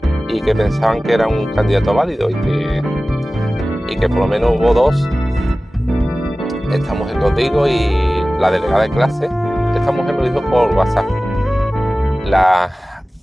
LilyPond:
<<
  \new Staff \with { instrumentName = "Muted trumpet" } { \time 7/8 \key d \dorian \tempo 4 = 118 r2. r8 | r2. r8 | r2. r8 | r2. r8 |
g'8 f'4 a'4. g'8 | f'2. a'8~ | a'8. b'8. cis''8 a'4 r8 | }
  \new Staff \with { instrumentName = "Tonewheel organ" } { \time 7/8 \key d \dorian << { r2. r8 | r2 r8 d''8 g''8 | r2. r8 | r2 r8 d''8 fis''8 |
r2. r8 | r2. r8 | r2. r8 | } \\ { <e a d' g' c''>4 <e a d' g' d''>4 <e a d' g' c''>4.~ | <e a d' g' c''>8 r8 <e a d' g' d''>4 <e a d' g' c''>4. | <fis b e' a' cis''>4 <fis b e' a' d''>4 <fis b e' a' e''>4.~ | <fis b e' a' e''>8 r8 <fis b e' a' d''>4 <fis b e' a' cis''>4. |
<e a d' g' c''>4 <e a d' g' a'>4 <e a d' g' c''>4.~ | <e a d' g' c''>8 r8 <f a d' g' a'>4 <f a d' g' c''>4. | <a cis' e' g' b'>4 <a cis' e' g' b'>4 <a cis' e' g' b'>4. | } >> }
  \new Staff \with { instrumentName = "Clean electric guitar" } { \time 7/8 \key d \dorian <g c' e' a'>8 r8 <g c' e' a'>8 <c' e' a'>8 <g c' e' a'>8 <c' e' a'>8 <g c' e' a'>8 | <g c' e' a'>8 r8 <g c' e' a'>8 r8 <g c' e' a'>8 r8 <g c' e' a'>8 | <fis b d' a'>8 r8 <fis b d' a'>8 r8 <fis b d' a'>8 r8 <fis b d' a'>8 | <fis b d' a'>8 r8 <fis b d' a'>8 <b d' a'>8 <fis b d' a'>8 <b d' a'>8 <fis b d' a'>8 |
<f c' e' a'>8 r8 <f c' e' a'>8 r8 <f c' e' a'>8 r8 <f c' e' a'>8 | <f c' e' a'>8 r8 <f c' e' a'>8 <c' e' a'>8 <f c' e' a'>8 r8 <f c' e' a'>8 | <g cis' e' b'>8 r8 <g cis' e' b'>8 <cis' e' b'>8 <g cis' e' b'>8 <cis' e' b'>8 <g cis' e' b'>8 | }
  \new Staff \with { instrumentName = "Upright bass" } { \clef bass \time 7/8 \key d \dorian d,16 r8 a,,8 d8 d8 r16 c16 r16 a,,8 | d,16 r8 a,,8 d8 d8 r16 c16 r16 a,,8 | e,16 r8 b,,8 e8 e8 r16 cis16 r16 b,,8 | e,16 r8 b,,8 e8 e8 r16 cis16 r16 e,8 |
d,8 r16 d8 c,8 d,8. f,16 r16 d,8 | d8 r16 a,,16 r16 a,,8 d8 r16 c16 r16 b,,16 r16 | a,,8 r16 a,8 g,,8 a,,8. cis,16 r16 a,,8 | }
>>